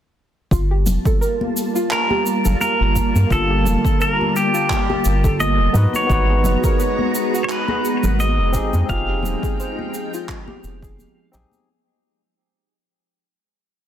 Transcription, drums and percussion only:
0.51 kick loud
0.51 cabasa soft
0.86 high conga medium
0.86 low conga medium
0.86 cabasa medium
1.05 kick loud
1.05 cabasa medium
1.22 cabasa soft
1.41 high conga medium
1.57 cabasa medium
1.76 cabasa medium
1.91 clap medium
1.91 cabasa soft
2.10 high conga medium
2.26 cabasa medium
2.45 low conga medium
2.45 cabasa medium
2.61 high conga medium
2.61 cabasa soft
2.96 kick medium
2.96 cabasa medium
3.16 high conga medium
3.16 cabasa medium
3.30 kick loud
3.30 cabasa soft
3.65 high conga medium
3.65 low conga medium
3.65 cabasa medium
3.85 kick medium
3.85 cabasa medium
4.01 cabasa soft
4.21 high conga medium
4.36 cabasa medium
4.55 cabasa medium
4.70 kick medium
4.70 clap medium
4.70 cabasa medium
4.90 high conga medium
5.05 cabasa medium
5.24 kick loud
5.24 cabasa medium
5.40 high conga medium
5.40 cabasa soft
5.74 low conga medium
5.74 cabasa medium
5.93 high conga medium
5.93 cabasa medium
6.10 kick loud
6.10 cabasa medium
6.44 high conga medium
6.44 low conga medium
6.44 cabasa medium
6.64 kick medium
6.64 cabasa medium
6.80 cabasa medium
6.98 high conga medium
7.15 cabasa medium
7.35 cabasa medium
7.49 clap medium
7.49 cabasa medium
7.68 high conga medium
7.85 cabasa medium
8.03 low conga medium
8.03 cabasa medium
8.19 high conga medium
8.19 cabasa soft
8.54 kick medium
8.54 cabasa medium
8.73 high conga medium
8.73 cabasa medium
8.89 kick loud
8.89 cabasa soft
9.23 high conga medium
9.23 low conga medium
9.23 cabasa medium
9.43 kick loud
9.43 cabasa medium
9.60 cabasa soft
9.79 high conga medium
9.94 cabasa medium
10.14 cabasa medium
10.29 kick medium
10.29 clap medium
10.29 cabasa soft
10.48 high conga loud
10.64 cabasa medium
10.83 kick loud
10.83 cabasa medium
10.98 high conga medium
10.98 cabasa soft
11.34 low conga medium
11.34 cabasa medium
11.52 high conga loud
11.52 cabasa medium

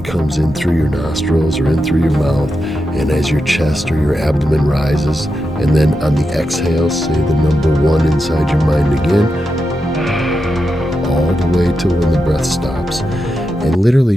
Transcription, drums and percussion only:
6.17 closed hi-hat medium
6.29 closed hi-hat soft
6.53 closed hi-hat medium
6.66 closed hi-hat medium
6.78 closed hi-hat soft
7.02 closed hi-hat soft
7.14 closed hi-hat medium
7.39 high conga medium
7.51 closed hi-hat medium
7.63 closed hi-hat medium
7.75 closed hi-hat soft
7.87 high conga medium
8.00 closed hi-hat soft
8.00 high conga medium
8.12 closed hi-hat medium
8.24 closed hi-hat soft
8.48 closed hi-hat soft
8.48 high conga medium
8.60 closed hi-hat medium
8.73 closed hi-hat soft
8.73 high conga medium
8.97 closed hi-hat soft
9.09 closed hi-hat medium
9.46 closed hi-hat soft
9.58 closed hi-hat medium
9.70 closed hi-hat soft
9.95 closed hi-hat medium
10.07 closed hi-hat medium
10.19 closed hi-hat soft
10.43 closed hi-hat soft
10.56 closed hi-hat medium
10.68 closed hi-hat soft
10.92 closed hi-hat medium
11.05 closed hi-hat medium
11.29 high conga medium
11.41 closed hi-hat soft
11.54 closed hi-hat medium
11.66 closed hi-hat soft
11.78 high conga medium
11.90 closed hi-hat soft
11.90 high conga medium
12.02 closed hi-hat medium
12.14 closed hi-hat soft
12.26 high conga medium
12.39 closed hi-hat soft
12.39 high conga medium
12.51 closed hi-hat medium
12.63 closed hi-hat soft
12.63 high conga medium
12.87 closed hi-hat soft
13.00 closed hi-hat medium
13.12 closed hi-hat soft
13.36 closed hi-hat soft
13.48 closed hi-hat medium
13.60 closed hi-hat soft

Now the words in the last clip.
comes in through your nostrils or in through your mouth, and as your chest or your abdomen rises. And then on the exhale, say the number one inside your mind again, all the way till when the breath stops. And literally